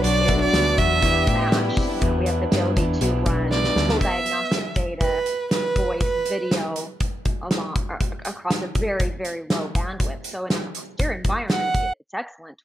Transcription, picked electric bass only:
\new Staff \with { instrumentName = "Picked electric bass" } { \clef bass \time 4/4 \key e \minor \tempo 4 = 120 b,,4 d,8 e,8 e,8 a,4 r8 | e,4 g,8 e,8 b,,8 b,,4 d,8 | r1 | r1 |
r1 | r1 | }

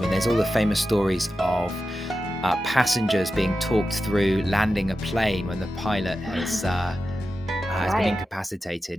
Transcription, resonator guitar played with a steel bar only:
\new Staff \with { instrumentName = "Resonator guitar played with a steel bar" } { \time 3/4 \key e \major \tempo 4 = 109 cis''8 e''2 e''8~ | e''8. fis''8. gis''8 fis''8 e''8 | c''2 r4 | r2. |
r4. b'16 cis''8. fis''8 | }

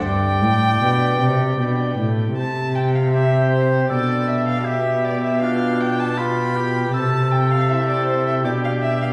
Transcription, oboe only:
\new Staff \with { instrumentName = "Oboe" } { \time 3/4 \key g \major \tempo 4 = 79 d''2~ d''8 r8 | \key c \major r4 g'4 a'4 | g'4 d'4 f'8 g'8 | a'2 g'4 | }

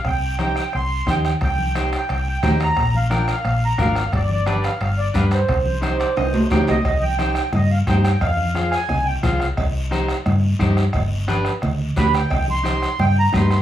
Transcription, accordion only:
\new Staff \with { instrumentName = "Accordion" } { \time 4/4 \key c \minor \tempo 4 = 176 g''4 g''4 c'''4 g''8 g''8 | g''4. g''4 g''4 bes''8~ | bes''8 f''8 g''8 f''4 bes''8 f''4 | d''8 d''4 f''8 f''8 d''8 f''8 c''8~ |
c''2. g''8 ees''8~ | ees''8 g''4. ees''8 f''8 g''8 g''8 | f''4. aes''4 g''8 f''8. r16 | r1 |
r2. b''8 g''8~ | g''8 c'''4. g''8 bes''8 c'''8 c'''8 | }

